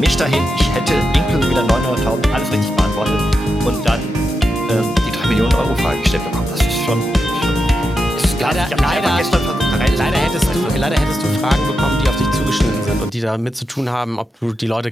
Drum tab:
HH |xxxx-xxxxxxx-xxx|xxxx-xxxxxxx-xox|xxxx-xoxxxxx-xxx|xxxx-xxxxxxx-xxx|
SD |----o-------o---|----o-------o---|----o-------o---|----o-------o---|
BD |o---o---o---o---|o---o---o---o---|o---o---o---o---|o---o---o---o---|

HH |xxxx-xxxxxxx-xxx|xxxx-xoxxxxx-xox|
SD |----o-------o---|----o-------o---|
BD |o---o---o---o---|o---o---o---o---|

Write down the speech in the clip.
mich dahin, ich hätte inklusive der 900.000 alles richtig beantwortet und dann ähm, die drei Millionen Euro Frage gestellt bekommen. Das ist schon, ist schon irgendwie, es ist. Leider- ich leider- gestern versucht, da rein Leider hättest du, leider hättest du Fragen bekommen, die auf dich zugeschnitten sind und die damit zu tun haben, ob du die Leute